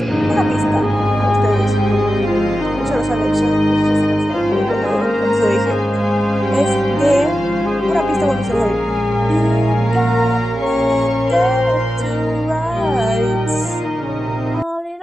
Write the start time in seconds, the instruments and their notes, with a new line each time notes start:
0.06 double bass section G#1, cello section G#2, french horn section D#3, viola section G#3 C4, clarinet D#4, violin section D#5, tam-tam
0.83 french horn section G#3, clarinet G#4, violin section G#5
1.55 clarinet G4, french horn section G4, violin section G5
1.90 french horn section G#3, clarinet G#4, violin section G#5
2.08 french horn section G3, clarinet G4, violin section G5
2.25 french horn section F3, clarinet F4, violin section F5
2.61 french horn section D#3, clarinet D#4, violin section D#5
2.77 french horn section C#3, clarinet C#4, violin section C#5
2.94 french horn section D#3, clarinet D#4, violin section D#5
4.34 double bass section G#1, cello section G#2, french horn section F3, viola section C#4 C5, clarinet F4, violin section F5
4.51 french horn section G3, clarinet G4, violin section G5
4.67 french horn section A#3, clarinet A#4, violin section A#5
4.85 french horn section G#3, clarinet G#4, violin section G#5
5.01 french horn section A#3, clarinet A#4, violin section A#5
5.72 french horn section G#3, clarinet G#4, violin section G#5
6.41 french horn section G3, clarinet G4, violin section G5
6.95 french horn section D#3, clarinet D#4, violin section D#5
7.12 french horn section F3, clarinet F4, violin section F5
7.64 french horn section G#3, clarinet G#4, violin section G#5
7.81 french horn section G3, clarinet G4, violin section G5
7.98 french horn section G#3, clarinet G#4, violin section G#5
8.15 french horn section G3, clarinet G4, violin section G5
8.49 double bass section A#1, cello section A#2, timpani A#2, french horn section G#3, viola section C#4 A#4, clarinet G#4, violin section F5 G#5
9.89 french horn section A#3, clarinet A#4, violin section A#5
10.59 french horn section C#4, clarinet C#5, violin section C#6
11.32 french horn section C5, clarinet C5, violin section C6
12.01 french horn section A#3, clarinet A#4, violin section A#5
12.73 double bass section A#1, cello section A#2, french horn section G3, viola section D#4 A#4, clarinet G4, violin section D#5 G5
13.47 french horn section D#3, clarinet D#4, violin section D#5
13.63 french horn section F3, clarinet F4, violin section F5
13.81 french horn section D#3, clarinet D#4, violin section D#5
13.98 french horn section C#3, clarinet C#4, violin section C#5
14.19 french horn section C3, clarinet C4, violin section C5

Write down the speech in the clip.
una pista para ustedes. Él ya lo sabe, él ya, se cayó de culo cuando, cuando se lo dije. Es de una pista cuando se los doy. You got me dead to rights, holding